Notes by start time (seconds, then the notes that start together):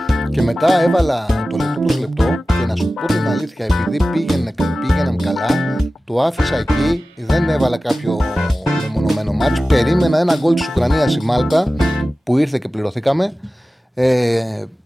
0.09 D2 D3 C4 F4 A4, kick, closed hi-hat, tambourine
0.26 C4 E4, muted clean electric guitar stroke
0.39 F3 C4 E4, muted clean electric guitar stroke, closed hi-hat, tambourine
0.56 C4 F4 A4
0.68 D3 C4 F4 A4, snare, clap, closed hi-hat, tambourine
0.86 F3 C4 E4
0.99 C4 E4, muted clean electric guitar stroke, kick, closed hi-hat, tambourine
1.16 muted clean electric guitar stroke
1.29 A2 C4 F4 A4, kick, closed hi-hat, tambourine
1.46 F3 C4 E4, muted clean electric guitar stroke
1.59 D3 C4 F4 A4, closed hi-hat, tambourine
1.76 F3 C4 E4
1.89 C3, muted clean electric guitar stroke, snare, clap, closed hi-hat, tambourine
2.07 D3, muted clean electric guitar stroke
2.19 E2 F3 C4 E4 F4 A4, kick, closed hi-hat, tambourine
2.36 muted clean electric guitar stroke
2.49 F2 F3 A3 C4 D4 F4 A4 C5, kick, closed hi-hat, tambourine
2.66 A3 D4, muted clean electric guitar stroke
2.80 G3 A3 D4, muted clean electric guitar stroke, closed hi-hat, tambourine
2.96 C4 D4 B4
3.09 A2 F3 C4 D4 A4, snare, clap, closed hi-hat, tambourine
3.27 G3 A3 D4
3.39 muted clean electric guitar stroke, closed hi-hat
3.57 muted clean electric guitar stroke
3.69 F2 C4 D4 B4, kick, closed hi-hat, tambourine
3.87 G3 A3 D4
3.99 F3 C4 D4 B4, kick, closed hi-hat, tambourine
4.16 G3 A3 D4, muted clean electric guitar stroke
4.29 F2 F3, muted clean electric guitar stroke, snare, clap, closed hi-hat, tambourine
4.47 muted clean electric guitar stroke
4.59 E2 G3 A3 C4 D4 A4, closed hi-hat, tambourine
4.76 A3 C4 D4 A4
4.89 F2 F3 C4 D4 A4, kick, closed hi-hat, tambourine
5.06 A3 D4, muted clean electric guitar stroke
5.19 G3 A3 D4, muted clean electric guitar stroke, closed hi-hat, tambourine
5.36 C4 D4 A4
5.48 C3 F3 C4 D4 A4, snare, clap, closed hi-hat, tambourine
5.67 G3 A3 D4
5.78 A3 D4, muted clean electric guitar stroke, kick, closed hi-hat
5.96 muted clean electric guitar stroke
6.38 F1 A3 C4 D4 F4 A4 C5, kick, snare, crash
6.68 F1 A3 C4 D4 F4 A4 C5, kick, snare, crash
7.29 D2 D3 C4 F4 A4, kick, closed hi-hat, tambourine
7.47 C4 E4
7.60 F3 C4 E4, closed hi-hat, tambourine
7.76 muted clean electric guitar stroke
7.89 D3, muted clean electric guitar stroke, snare, clap, closed hi-hat, tambourine
8.06 F3 C4 E4, muted clean electric guitar stroke
8.19 C4 E4 F4 A4, muted fingered electric bass stroke, kick, open hi-hat
8.36 F2 A3 C4 F4 B4 C5
8.50 muted fingered electric bass stroke, muted clean electric guitar stroke, kick, closed hi-hat, tambourine
8.66 D3 F3 A3 C4 E4 F4 A4 C5
8.80 D3, closed hi-hat, tambourine
8.96 D2 F3 C4 E4, muted clean electric guitar stroke
9.10 D3, muted clean electric guitar stroke, snare, clap, closed hi-hat, tambourine
9.27 D2, muted clean electric guitar stroke
9.40 B1 F3 C4 E4 F4 A4, open hi-hat, tambourine
9.57 C2 C4 E4, muted clean electric guitar stroke
9.70 D2 D3 C4 F4 A4, kick, closed hi-hat
9.88 C4 E4
10.00 F3 C4 E4, closed hi-hat, tambourine
10.17 muted clean electric guitar stroke
10.30 D3, muted clean electric guitar stroke, snare, clap, closed hi-hat, tambourine
10.47 F3 C4 E4
10.60 C4 E4 F4 A4, muted fingered electric bass stroke, open hi-hat, tambourine
10.76 F2, muted clean electric guitar stroke
10.90 C4 F4 A4, kick, tambourine
11.07 D3 F3 C4 E4
11.20 D3, muted clean electric guitar stroke, tambourine
11.36 D2 F3 C4 E4 F4 A4
11.50 C4 E4, muted clean electric guitar stroke, tambourine
11.66 D2 D3, muted clean electric guitar stroke
11.80 D2 F3 A3 C4 E4 F4 A4 C5, kick, crash, tambourine